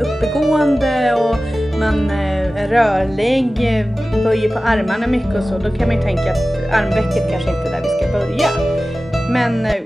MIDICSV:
0, 0, Header, 1, 4, 480
1, 0, Start_track
1, 0, Tempo, 557621
1, 1147, Time_signature, 4, 2, 24, 8
1, 8372, End_track
2, 0, Start_track
2, 0, Title_t, "Steel-string acoustic guitar"
2, 0, Program_c, 0, 25
2, 0, Note_on_c, 0, 50, 74
2, 0, Note_on_c, 0, 66, 46
2, 31, Note_on_c, 0, 69, 52
2, 36, Note_on_c, 0, 76, 105
2, 168, Note_off_c, 0, 50, 0
2, 171, Note_on_c, 0, 50, 75
2, 190, Note_off_c, 0, 76, 0
2, 199, Note_on_c, 0, 75, 94
2, 352, Note_off_c, 0, 75, 0
2, 364, Note_on_c, 0, 74, 88
2, 502, Note_off_c, 0, 69, 0
2, 505, Note_on_c, 0, 69, 43
2, 515, Note_off_c, 0, 74, 0
2, 521, Note_on_c, 0, 76, 86
2, 649, Note_off_c, 0, 50, 0
2, 659, Note_on_c, 0, 50, 65
2, 674, Note_off_c, 0, 76, 0
2, 695, Note_on_c, 0, 74, 97
2, 831, Note_off_c, 0, 69, 0
2, 835, Note_on_c, 0, 72, 96
2, 840, Note_off_c, 0, 74, 0
2, 990, Note_off_c, 0, 72, 0
2, 999, Note_on_c, 0, 69, 92
2, 1124, Note_off_c, 0, 50, 0
2, 1126, Note_off_c, 0, 66, 0
2, 1152, Note_on_c, 0, 50, 73
2, 1153, Note_off_c, 0, 69, 0
2, 1158, Note_on_c, 0, 72, 97
2, 1312, Note_off_c, 0, 72, 0
2, 1323, Note_on_c, 0, 69, 90
2, 1472, Note_on_c, 0, 62, 49
2, 1475, Note_off_c, 0, 69, 0
2, 1487, Note_on_c, 0, 64, 102
2, 1609, Note_off_c, 0, 50, 0
2, 1620, Note_on_c, 0, 50, 73
2, 1628, Note_off_c, 0, 62, 0
2, 1637, Note_off_c, 0, 64, 0
2, 1643, Note_on_c, 0, 62, 95
2, 1791, Note_off_c, 0, 62, 0
2, 1801, Note_on_c, 0, 62, 107
2, 2092, Note_off_c, 0, 50, 0
2, 2102, Note_on_c, 0, 50, 74
2, 2588, Note_on_c, 0, 48, 66
2, 2754, Note_off_c, 0, 62, 0
2, 2906, Note_off_c, 0, 48, 0
2, 2909, Note_on_c, 0, 47, 62
2, 3046, Note_off_c, 0, 50, 0
2, 3067, Note_off_c, 0, 47, 0
2, 3075, Note_on_c, 0, 57, 68
2, 3082, Note_on_c, 0, 76, 46
2, 3417, Note_on_c, 0, 64, 107
2, 3539, Note_off_c, 0, 57, 0
2, 3549, Note_on_c, 0, 57, 74
2, 3556, Note_on_c, 0, 69, 93
2, 3562, Note_off_c, 0, 64, 0
2, 3711, Note_off_c, 0, 69, 0
2, 3714, Note_on_c, 0, 72, 92
2, 3871, Note_off_c, 0, 72, 0
2, 3874, Note_off_c, 0, 76, 0
2, 3876, Note_on_c, 0, 67, 48
2, 3877, Note_on_c, 0, 76, 87
2, 4019, Note_off_c, 0, 57, 0
2, 4029, Note_on_c, 0, 57, 75
2, 4191, Note_off_c, 0, 76, 0
2, 4200, Note_on_c, 0, 76, 112
2, 4353, Note_on_c, 0, 69, 47
2, 4505, Note_on_c, 0, 55, 59
2, 4673, Note_off_c, 0, 76, 0
2, 4826, Note_off_c, 0, 55, 0
2, 4829, Note_on_c, 0, 54, 61
2, 4969, Note_off_c, 0, 57, 0
2, 4970, Note_off_c, 0, 69, 0
2, 4972, Note_off_c, 0, 67, 0
2, 4981, Note_off_c, 0, 54, 0
2, 4984, Note_on_c, 0, 52, 73
2, 4988, Note_on_c, 0, 64, 49
2, 4992, Note_on_c, 0, 68, 48
2, 5002, Note_on_c, 0, 74, 47
2, 5309, Note_off_c, 0, 74, 0
2, 5312, Note_on_c, 0, 76, 105
2, 5465, Note_off_c, 0, 76, 0
2, 5465, Note_on_c, 0, 74, 92
2, 5466, Note_off_c, 0, 52, 0
2, 5469, Note_on_c, 0, 52, 75
2, 5626, Note_off_c, 0, 74, 0
2, 5628, Note_off_c, 0, 68, 0
2, 5632, Note_on_c, 0, 72, 97
2, 5788, Note_off_c, 0, 64, 0
2, 5788, Note_on_c, 0, 76, 88
2, 5790, Note_off_c, 0, 72, 0
2, 5792, Note_on_c, 0, 64, 53
2, 5940, Note_off_c, 0, 76, 0
2, 5943, Note_off_c, 0, 52, 0
2, 5947, Note_on_c, 0, 52, 76
2, 5953, Note_on_c, 0, 76, 110
2, 6120, Note_off_c, 0, 76, 0
2, 6120, Note_on_c, 0, 74, 91
2, 6263, Note_off_c, 0, 64, 0
2, 6266, Note_on_c, 0, 64, 45
2, 6274, Note_off_c, 0, 74, 0
2, 6279, Note_on_c, 0, 72, 82
2, 6416, Note_off_c, 0, 52, 0
2, 6420, Note_on_c, 0, 52, 72
2, 6431, Note_on_c, 0, 76, 101
2, 6433, Note_off_c, 0, 72, 0
2, 6580, Note_off_c, 0, 76, 0
2, 6590, Note_on_c, 0, 76, 109
2, 6744, Note_off_c, 0, 76, 0
2, 6748, Note_on_c, 0, 74, 100
2, 6894, Note_off_c, 0, 52, 0
2, 6898, Note_on_c, 0, 52, 70
2, 6908, Note_off_c, 0, 74, 0
2, 6912, Note_on_c, 0, 72, 102
2, 7066, Note_on_c, 0, 76, 102
2, 7070, Note_off_c, 0, 72, 0
2, 7212, Note_off_c, 0, 76, 0
2, 7222, Note_on_c, 0, 76, 125
2, 7227, Note_on_c, 0, 68, 49
2, 7373, Note_off_c, 0, 52, 0
2, 7377, Note_on_c, 0, 52, 72
2, 7385, Note_off_c, 0, 76, 0
2, 7395, Note_on_c, 0, 74, 90
2, 7421, Note_off_c, 0, 64, 0
2, 7552, Note_off_c, 0, 68, 0
2, 7552, Note_off_c, 0, 74, 0
2, 7556, Note_on_c, 0, 72, 99
2, 7701, Note_on_c, 0, 76, 97
2, 7712, Note_off_c, 0, 72, 0
2, 7849, Note_off_c, 0, 52, 0
2, 7852, Note_on_c, 0, 52, 82
2, 7854, Note_off_c, 0, 76, 0
2, 7864, Note_on_c, 0, 76, 124
2, 8189, Note_off_c, 0, 76, 0
2, 8195, Note_on_c, 0, 74, 47
2, 8336, Note_off_c, 0, 52, 0
2, 8339, Note_on_c, 0, 52, 78
2, 8342, Note_off_c, 0, 74, 0
2, 8346, Note_on_c, 0, 76, 110
2, 8372, Note_off_c, 0, 52, 0
2, 8372, Note_off_c, 0, 76, 0
2, 8372, End_track
3, 0, Start_track
3, 0, Title_t, "Upright bass"
3, 0, Program_c, 1, 32
3, 0, Note_on_c, 1, 38, 88
3, 180, Note_off_c, 1, 38, 0
3, 180, Note_on_c, 1, 33, 94
3, 989, Note_off_c, 1, 33, 0
3, 1143, Note_on_c, 1, 38, 93
3, 2102, Note_off_c, 1, 38, 0
3, 2102, Note_on_c, 1, 33, 100
3, 2910, Note_off_c, 1, 33, 0
3, 3067, Note_on_c, 1, 33, 93
3, 4028, Note_off_c, 1, 33, 0
3, 4028, Note_on_c, 1, 40, 88
3, 4299, Note_off_c, 1, 40, 0
3, 4347, Note_on_c, 1, 31, 77
3, 4490, Note_off_c, 1, 31, 0
3, 4507, Note_on_c, 1, 30, 78
3, 4797, Note_off_c, 1, 30, 0
3, 4823, Note_on_c, 1, 28, 79
3, 4968, Note_off_c, 1, 28, 0
3, 4991, Note_on_c, 1, 28, 91
3, 5945, Note_off_c, 1, 28, 0
3, 5945, Note_on_c, 1, 35, 91
3, 6753, Note_off_c, 1, 35, 0
3, 6902, Note_on_c, 1, 28, 93
3, 7859, Note_off_c, 1, 28, 0
3, 7859, Note_on_c, 1, 35, 98
3, 8372, Note_off_c, 1, 35, 0
3, 8372, End_track
4, 0, Start_track
4, 0, Title_t, "Drums"
4, 180, Note_on_c, 9, 36, 62
4, 266, Note_off_c, 9, 36, 0
4, 662, Note_on_c, 9, 36, 62
4, 748, Note_off_c, 9, 36, 0
4, 1142, Note_on_c, 9, 36, 60
4, 1228, Note_off_c, 9, 36, 0
4, 1623, Note_on_c, 9, 36, 64
4, 1709, Note_off_c, 9, 36, 0
4, 2104, Note_on_c, 9, 36, 65
4, 2190, Note_off_c, 9, 36, 0
4, 2586, Note_on_c, 9, 36, 58
4, 2672, Note_off_c, 9, 36, 0
4, 3067, Note_on_c, 9, 36, 65
4, 3153, Note_off_c, 9, 36, 0
4, 3548, Note_on_c, 9, 36, 67
4, 3634, Note_off_c, 9, 36, 0
4, 4028, Note_on_c, 9, 36, 64
4, 4114, Note_off_c, 9, 36, 0
4, 4508, Note_on_c, 9, 36, 63
4, 4594, Note_off_c, 9, 36, 0
4, 4988, Note_on_c, 9, 36, 60
4, 5074, Note_off_c, 9, 36, 0
4, 5467, Note_on_c, 9, 36, 72
4, 5553, Note_off_c, 9, 36, 0
4, 5946, Note_on_c, 9, 36, 68
4, 6032, Note_off_c, 9, 36, 0
4, 6426, Note_on_c, 9, 36, 63
4, 6512, Note_off_c, 9, 36, 0
4, 6903, Note_on_c, 9, 36, 63
4, 6989, Note_off_c, 9, 36, 0
4, 7381, Note_on_c, 9, 36, 67
4, 7467, Note_off_c, 9, 36, 0
4, 7860, Note_on_c, 9, 36, 70
4, 7947, Note_off_c, 9, 36, 0
4, 8341, Note_on_c, 9, 36, 62
4, 8372, Note_off_c, 9, 36, 0
4, 8372, End_track
0, 0, End_of_file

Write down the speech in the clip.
uppegående och man är rörlig, böjer på armarna mycket och så, då kan man ju tänka att armvecket kanske inte är där vi ska börja. Men